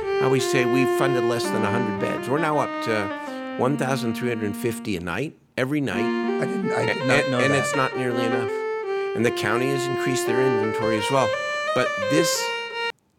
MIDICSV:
0, 0, Header, 1, 2, 480
1, 0, Start_track
1, 0, Key_signature, -2, "major"
1, 0, Tempo, 713436
1, 977, Time_signature, 6, 3, 24, 8
1, 1953, Tempo, 753769
1, 3873, Tempo, 738007
1, 5793, Tempo, 701754
1, 8552, End_track
2, 0, Start_track
2, 0, Title_t, "Viola"
2, 0, Program_c, 0, 41
2, 28, Note_on_c, 0, 67, 85
2, 260, Note_off_c, 0, 67, 0
2, 267, Note_on_c, 0, 65, 83
2, 963, Note_off_c, 0, 65, 0
2, 972, Note_on_c, 0, 55, 60
2, 973, Note_on_c, 0, 62, 77
2, 1312, Note_off_c, 0, 55, 0
2, 1338, Note_off_c, 0, 62, 0
2, 1346, Note_on_c, 0, 63, 63
2, 1462, Note_on_c, 0, 65, 69
2, 1463, Note_off_c, 0, 63, 0
2, 1584, Note_off_c, 0, 65, 0
2, 1590, Note_on_c, 0, 62, 60
2, 1703, Note_on_c, 0, 63, 70
2, 1707, Note_off_c, 0, 62, 0
2, 2063, Note_off_c, 0, 63, 0
2, 2080, Note_on_c, 0, 62, 60
2, 2190, Note_on_c, 0, 60, 59
2, 2195, Note_off_c, 0, 62, 0
2, 2431, Note_off_c, 0, 60, 0
2, 2437, Note_on_c, 0, 58, 60
2, 3141, Note_off_c, 0, 58, 0
2, 3875, Note_on_c, 0, 58, 63
2, 3877, Note_on_c, 0, 65, 78
2, 4097, Note_off_c, 0, 58, 0
2, 4098, Note_off_c, 0, 65, 0
2, 4108, Note_on_c, 0, 67, 69
2, 4346, Note_on_c, 0, 69, 75
2, 4349, Note_off_c, 0, 67, 0
2, 4464, Note_on_c, 0, 70, 68
2, 4465, Note_off_c, 0, 69, 0
2, 4580, Note_on_c, 0, 72, 82
2, 4585, Note_off_c, 0, 70, 0
2, 4816, Note_on_c, 0, 74, 80
2, 4820, Note_off_c, 0, 72, 0
2, 5054, Note_on_c, 0, 70, 78
2, 5056, Note_off_c, 0, 74, 0
2, 5183, Note_off_c, 0, 70, 0
2, 5190, Note_on_c, 0, 67, 66
2, 5299, Note_on_c, 0, 60, 84
2, 5311, Note_off_c, 0, 67, 0
2, 5426, Note_off_c, 0, 60, 0
2, 5430, Note_on_c, 0, 67, 71
2, 5541, Note_on_c, 0, 69, 74
2, 5554, Note_off_c, 0, 67, 0
2, 5784, Note_off_c, 0, 69, 0
2, 5784, Note_on_c, 0, 67, 75
2, 6026, Note_off_c, 0, 67, 0
2, 6030, Note_on_c, 0, 65, 83
2, 6741, Note_off_c, 0, 65, 0
2, 6747, Note_on_c, 0, 62, 70
2, 6753, Note_on_c, 0, 67, 86
2, 6978, Note_off_c, 0, 62, 0
2, 6998, Note_off_c, 0, 67, 0
2, 6998, Note_on_c, 0, 69, 72
2, 7120, Note_off_c, 0, 69, 0
2, 7128, Note_on_c, 0, 72, 79
2, 7243, Note_on_c, 0, 70, 85
2, 7245, Note_off_c, 0, 72, 0
2, 7360, Note_off_c, 0, 70, 0
2, 7368, Note_on_c, 0, 72, 78
2, 7476, Note_on_c, 0, 74, 87
2, 7482, Note_off_c, 0, 72, 0
2, 7710, Note_on_c, 0, 75, 88
2, 7717, Note_off_c, 0, 74, 0
2, 7834, Note_off_c, 0, 75, 0
2, 7835, Note_on_c, 0, 74, 80
2, 7949, Note_on_c, 0, 72, 89
2, 7955, Note_off_c, 0, 74, 0
2, 8191, Note_off_c, 0, 72, 0
2, 8191, Note_on_c, 0, 70, 85
2, 8423, Note_off_c, 0, 70, 0
2, 8431, Note_on_c, 0, 70, 92
2, 8552, Note_off_c, 0, 70, 0
2, 8552, End_track
0, 0, End_of_file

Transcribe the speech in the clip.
I always say we funded less than 100 beds. We're now up to 1,350 a night, every night. I didn't. I did not and, know and that. And it's not nearly enough. And the county has increased their inventory as well. But this